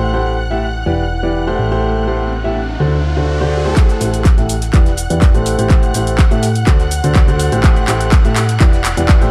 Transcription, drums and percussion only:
3.76 kick loud
3.76 clap soft
3.76 closed hi-hat medium
3.76 closed hi-hat soft
3.76 cabasa soft
3.89 closed hi-hat soft
3.89 cabasa soft
4.01 closed hi-hat medium
4.01 open hi-hat loud
4.01 cabasa medium
4.14 closed hi-hat medium
4.14 cabasa soft
4.25 kick loud
4.25 snare loud
4.25 clap soft
4.25 closed hi-hat medium
4.25 cabasa soft
4.38 snare soft
4.38 closed hi-hat soft
4.38 cabasa soft
4.49 closed hi-hat medium
4.49 open hi-hat loud
4.49 cabasa medium
4.61 snare soft
4.61 closed hi-hat medium
4.61 cabasa soft
4.73 kick loud
4.73 clap medium
4.73 closed hi-hat medium
4.73 cabasa soft
4.86 snare soft
4.86 closed hi-hat soft
4.86 cabasa soft
4.97 closed hi-hat medium
4.97 open hi-hat loud
4.97 cabasa medium
5.10 closed hi-hat medium
5.10 cabasa soft
5.21 kick loud
5.21 snare loud
5.21 clap medium
5.21 closed hi-hat medium
5.21 cabasa soft
5.34 closed hi-hat soft
5.34 cabasa soft
5.46 closed hi-hat medium
5.46 open hi-hat loud
5.46 cabasa medium
5.59 closed hi-hat medium
5.59 cabasa soft
5.70 kick loud
5.70 clap medium
5.70 closed hi-hat medium
5.70 cabasa soft
5.83 closed hi-hat soft
5.83 cabasa soft
5.94 closed hi-hat medium
5.94 open hi-hat loud
5.94 cabasa medium
6.07 closed hi-hat medium
6.07 cabasa soft
6.19 kick loud
6.19 snare loud
6.19 clap medium
6.19 closed hi-hat medium
6.19 cabasa soft
6.31 closed hi-hat soft
6.31 cabasa soft
6.43 closed hi-hat medium
6.43 open hi-hat loud
6.43 cabasa medium
6.55 closed hi-hat medium
6.55 cabasa soft
6.67 kick loud
6.67 clap medium
6.67 closed hi-hat medium
6.67 cabasa soft
6.79 snare soft
6.79 closed hi-hat soft
6.79 cabasa soft
6.91 closed hi-hat medium
6.91 open hi-hat loud
6.91 cabasa medium
7.04 closed hi-hat medium
7.04 cabasa soft
7.14 kick loud
7.14 snare loud
7.14 clap medium
7.14 closed hi-hat medium
7.14 cabasa soft
7.28 closed hi-hat soft
7.28 cabasa soft
7.39 closed hi-hat medium
7.39 open hi-hat loud
7.39 cabasa medium
7.52 closed hi-hat medium
7.52 cabasa soft
7.64 kick loud
7.64 clap medium
7.64 closed hi-hat soft
7.64 closed hi-hat medium
7.64 cabasa soft
7.76 closed hi-hat soft
7.76 cabasa soft
7.88 clap medium
7.88 closed hi-hat medium
7.88 open hi-hat loud
7.88 cabasa medium
8.01 closed hi-hat soft
8.01 cabasa soft
8.12 kick loud
8.12 snare loud
8.12 clap medium
8.12 closed hi-hat medium
8.12 cabasa soft
8.24 snare soft
8.24 closed hi-hat soft
8.24 cabasa soft
8.36 clap medium
8.36 closed hi-hat medium
8.36 open hi-hat loud
8.36 cabasa medium
8.49 snare soft
8.49 closed hi-hat medium
8.49 cabasa soft
8.60 kick loud
8.60 clap medium
8.60 closed hi-hat soft
8.60 closed hi-hat medium
8.60 cabasa soft
8.73 snare medium
8.73 closed hi-hat soft
8.73 cabasa soft
8.84 clap medium
8.84 closed hi-hat medium
8.84 open hi-hat loud
8.84 cabasa medium
8.97 closed hi-hat medium
8.97 cabasa soft
9.09 kick loud
9.09 snare loud
9.09 clap medium
9.09 closed hi-hat medium
9.09 cabasa soft
9.22 closed hi-hat soft
9.22 cabasa soft

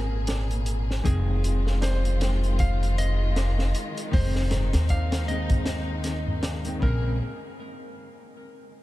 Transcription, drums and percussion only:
0.27 snare loud
0.27 closed hi-hat medium
0.27 tabla na medium
0.51 closed hi-hat soft
0.66 closed hi-hat medium
0.91 snare soft
1.05 kick loud
1.05 closed hi-hat medium
1.44 closed hi-hat medium
1.67 snare soft
1.81 snare loud
1.81 closed hi-hat medium
1.81 tabla na medium
2.05 closed hi-hat soft
2.21 snare loud
2.21 closed hi-hat medium
2.43 closed hi-hat soft
2.59 kick medium
2.59 closed hi-hat medium
2.83 closed hi-hat soft
2.98 closed hi-hat medium
3.36 snare loud
3.36 closed hi-hat medium
3.36 tabla na medium
3.59 snare medium
3.75 closed hi-hat medium
3.97 closed hi-hat soft
4.13 kick loud
4.13 open hi-hat medium
4.35 snare medium
4.51 snare medium
4.51 closed hi-hat medium
4.51 tabla ge medium
4.73 snare loud
4.73 closed hi-hat medium
4.89 kick medium
4.89 closed hi-hat medium
4.89 tabla na medium
5.12 snare loud
5.12 closed hi-hat medium
5.28 closed hi-hat soft
5.50 kick loud
5.50 closed hi-hat medium
5.50 tabla ge medium
5.66 snare loud
5.66 closed hi-hat medium
6.04 snare soft
6.04 closed hi-hat medium
6.27 tabla ge medium
6.43 snare loud
6.43 closed hi-hat medium
6.43 tabla na medium
6.65 closed hi-hat soft
6.82 kick loud

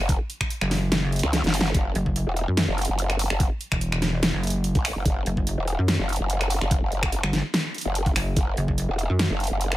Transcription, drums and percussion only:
0.09 kick loud
0.09 closed hi-hat medium
0.30 closed hi-hat medium
0.41 finger snap medium
0.41 kick medium
0.50 closed hi-hat medium
0.61 finger snap medium
0.71 snare medium
0.71 open hi-hat medium
0.92 snare loud
0.92 closed hi-hat medium
1.12 closed hi-hat soft
1.16 closed hi-hat medium
1.19 closed hi-hat medium
1.23 finger snap medium
1.33 snare medium
1.33 closed hi-hat medium
1.44 snare medium
1.44 closed hi-hat soft
1.54 open hi-hat loud
1.61 snare loud
1.74 kick loud
1.74 closed hi-hat medium
1.95 closed hi-hat medium
2.06 kick medium
2.16 closed hi-hat medium
2.37 closed hi-hat medium
2.57 snare loud
2.57 closed hi-hat medium
2.78 closed hi-hat medium
2.82 closed hi-hat medium
2.85 closed hi-hat medium
2.99 closed hi-hat medium
3.10 finger snap medium
3.10 closed hi-hat soft
3.19 open hi-hat loud
3.30 finger snap medium
3.40 kick loud
3.40 closed hi-hat medium
3.61 closed hi-hat medium
3.72 finger snap medium
3.72 kick medium
3.81 closed hi-hat medium
3.92 finger snap medium
4.02 snare medium
4.02 closed hi-hat medium
4.23 snare loud
4.23 closed hi-hat medium
4.43 closed hi-hat medium
4.47 closed hi-hat medium
4.50 closed hi-hat medium
4.64 closed hi-hat medium
4.75 kick loud
4.75 closed hi-hat soft
4.85 finger snap medium
4.85 open hi-hat medium
5.05 kick loud
5.05 closed hi-hat medium
5.26 closed hi-hat medium
5.37 kick medium
5.47 closed hi-hat medium
5.68 closed hi-hat medium
5.88 snare loud
5.88 closed hi-hat medium
6.09 closed hi-hat soft
6.13 closed hi-hat medium
6.16 closed hi-hat medium
6.30 closed hi-hat medium
6.41 finger snap medium
6.41 closed hi-hat soft
6.50 open hi-hat medium
6.61 finger snap medium
6.71 kick loud
6.71 closed hi-hat medium
6.92 closed hi-hat soft
7.03 finger snap medium
7.03 kick medium
7.12 closed hi-hat medium
7.23 finger snap medium
7.33 snare medium
7.33 closed hi-hat medium
7.54 snare loud
7.54 closed hi-hat medium
7.74 closed hi-hat soft
7.78 closed hi-hat medium
7.81 closed hi-hat medium
7.95 closed hi-hat medium
8.06 kick loud
8.06 closed hi-hat soft
8.16 finger snap medium
8.16 open hi-hat medium
8.37 kick loud
8.37 closed hi-hat medium
8.57 closed hi-hat medium
8.68 kick medium
8.78 closed hi-hat medium
8.99 closed hi-hat medium
9.19 snare loud
9.19 closed hi-hat medium
9.40 closed hi-hat soft
9.44 closed hi-hat medium
9.47 closed hi-hat medium
9.61 closed hi-hat medium
9.72 finger snap medium
9.72 closed hi-hat soft

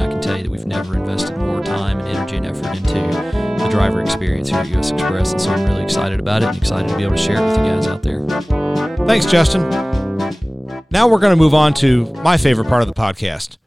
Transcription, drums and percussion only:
0.00 kick medium
0.25 snare medium
0.47 kick medium
0.72 snare medium
0.83 snare medium
0.93 kick medium
1.19 snare medium
1.40 kick medium
1.65 snare medium
1.76 snare medium
1.88 kick medium
2.01 snare soft
2.13 snare medium
2.36 kick medium
2.62 snare medium
2.74 snare soft
2.85 kick medium
2.85 crash medium
3.11 snare medium
3.11 hi-hat pedal soft
3.33 kick medium
3.58 snare medium
3.58 hi-hat pedal soft
3.69 snare medium
3.80 kick medium
4.05 snare medium
4.05 hi-hat pedal soft
4.27 kick medium
4.52 snare medium
4.52 hi-hat pedal soft
4.63 snare medium
4.74 kick loud
4.98 snare medium
4.98 hi-hat pedal soft
5.20 kick medium
5.45 snare medium
5.45 hi-hat pedal soft
5.55 snare medium
5.67 kick loud
5.92 snare medium
5.92 hi-hat pedal soft
6.14 kick medium
6.40 snare medium
6.40 hi-hat pedal soft
6.51 snare medium
6.62 kick medium
6.75 snare soft
6.87 snare medium
6.87 hi-hat pedal soft
7.09 kick medium
7.35 snare medium
7.35 hi-hat pedal soft
7.46 snare soft
7.57 kick medium
7.82 snare medium
7.82 hi-hat pedal soft
8.03 kick medium
8.28 snare medium
8.28 hi-hat pedal soft
8.39 snare medium
8.50 kick loud
8.75 snare medium
8.75 hi-hat pedal medium
8.97 kick medium
9.22 snare medium
9.22 hi-hat pedal soft
9.33 snare medium
9.45 kick medium
9.71 snare medium
9.71 hi-hat pedal soft
9.93 kick medium
9.93 snare soft
10.19 snare medium
10.19 hi-hat pedal soft
10.30 snare medium
10.42 kick medium
10.69 cross-stick medium
10.91 kick soft
11.17 cross-stick soft
11.40 kick medium
11.66 cross-stick soft
11.89 kick soft
12.15 cross-stick medium
12.37 kick medium
12.63 cross-stick medium
12.85 kick soft

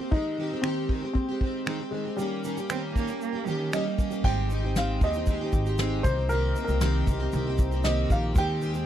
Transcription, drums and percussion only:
0.12 kick loud
0.64 finger snap medium
0.89 kick medium
1.15 kick medium
1.41 kick medium
1.67 finger snap loud
2.18 shaker medium
2.44 shaker medium
2.57 shaker soft
2.70 finger snap medium
2.70 shaker medium
2.96 kick medium
2.96 shaker soft
3.08 shaker soft
3.21 shaker medium
3.47 shaker soft
3.73 finger snap loud
3.73 shaker medium
3.98 kick medium
3.98 shaker medium
4.11 shaker soft
4.24 kick loud
4.24 crash medium
4.50 shaker medium
4.76 snare loud
4.76 shaker medium
5.01 kick medium
5.01 shaker soft
5.13 shaker medium
5.26 kick medium
5.26 shaker medium
5.52 kick medium
5.52 shaker soft
5.66 shaker soft
5.78 snare loud
5.78 shaker medium
6.04 kick loud
6.04 shaker medium
6.29 shaker medium
6.56 shaker medium
6.68 shaker soft
6.81 snare loud
6.81 shaker medium
7.07 kick medium
7.07 shaker soft
7.19 snare soft
7.32 shaker medium
7.58 kick medium
7.58 shaker medium
7.72 shaker soft
7.84 snare loud
7.84 shaker medium
8.10 kick medium
8.10 shaker medium
8.35 kick loud
8.35 shaker medium
8.62 shaker medium
8.74 shaker soft

